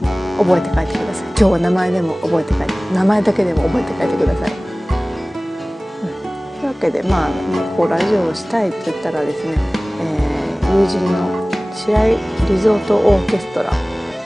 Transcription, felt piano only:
X:1
M:4/4
L:1/8
Q:"Swing 16ths" 1/4=68
K:F#m
V:1 name="Felt piano"
[F,CGAe] [F,CAeg]3 z4 | [F,CGAe] [F,CABg]3 z4 | [F,CGAe] [F,CAeg]3 z4 | [F,CGAe] [F,CAeg]3 z4 |]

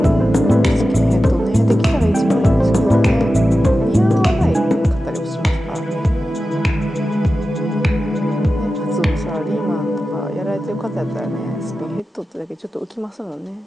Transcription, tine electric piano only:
X:1
M:4/4
L:1/16
Q:1/4=100
K:Am
V:1 name="Tine electric piano"
[G,CEA]3 [G,CEB]8- [G,CEB]3 [G,CEA]2 | [G,CEA]3 [G,CEB]8- [G,CEB]3 [^G,DEB]2 | z16 | z16 |
z16 |]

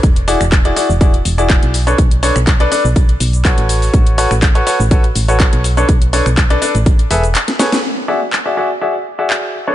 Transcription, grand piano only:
X:1
M:4/4
L:1/16
Q:1/4=123
K:Emix
V:1 name="Grand piano"
z2 [EFGd] z2 [EFGd] [EFGd] z [EFGd] z2 [EFGd]3 z [DABc] | z2 [DABc] z2 [DABd] [DABd] z4 z [FABc]4- | [FABc]2 [FABc] z2 [FABc] [FABc] z [FABc] z2 [FABc]3 z [DABc] | z2 [DABc] z2 [DABd] [DABd] z3 [GABe] z3 [GABc] z |
z2 [FGde] z2 [FGde] [FGde] z [FGde] z2 [FGde]3 z [DABc] |]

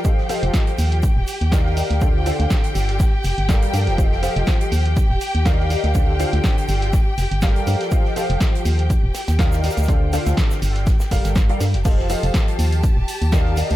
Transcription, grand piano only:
X:1
M:4/4
L:1/16
Q:"Swing 16ths" 1/4=122
K:Fmix
V:1 name="Grand piano"
[F,GAcef]2 [F,GAcef]6 z4 [E,GBdef]2 [GBdef]2 | [D,FAcdf]2 [D,FAcdf]6 z4 [G,GABdf]2 [F,GABdf]2 | [F,GAcef]2 [F,GAcef]6 z4 [E,GBdef]2 [GBdef]2 | [D,FAcdf]2 [D,FAcdf]6 z4 [G,GABdf]2 [F,GABdf]2 |
[F,GAcef]2 [F,GAcef]6 z4 [E,GBdef]2 [GBdef]2 | [D,FAcdf]2 [D,FAcdf]6 z2 [G,GABdf]3 [G,GABdf] z2 | [F,GAcef]2 [F,GAcef]6 z4 [E,GBdef]2 [GBdef]2 |]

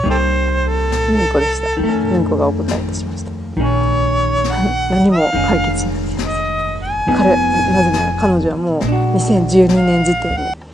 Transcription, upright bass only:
X:1
M:4/4
L:1/8
Q:"Swing" 1/4=68
K:Bbm
V:1 name="Upright bass" clef=bass
C,,4 F,,4 | B,,,3 z F,,,4 | F,,,3 z B,,,3 =D,, |]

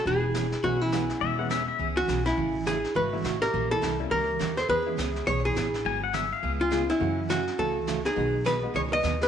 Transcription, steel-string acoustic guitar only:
X:1
M:4/4
L:1/8
Q:"Swing" 1/4=207
K:E
V:1 name="Steel-string acoustic guitar"
[E,B,CG] z [E,B,CG] z [E,B,CG] z [E,B,CG] z | [E,B,CG] z [E,B,CG] z [E,B,CG] z [E,B,CG] z | [C,E,A,CF] z [C,E,A,CF] z [C,E,A,CF] z [C,E,A,CF] z | [E,^A,C=G^A] z [E,A,CGA] z [E,A,CGA] z [E,A,CGA] z |
[E,B,CG] z [E,B,CG] z [E,B,CG] z [E,B,CG] z | [=D,F,B,FG] z [D,F,B,FG] z [C,G,B,^EG] z [C,G,B,EG] z | [C,E,A,CF] z [C,E,A,CF] z [C,E,A,CF] z [C,E,A,CF] z | [B,,D,F,B,DG] z [B,,D,F,B,DG] z [B,,D,F,B,DG] z [B,,D,F,B,DG] z |]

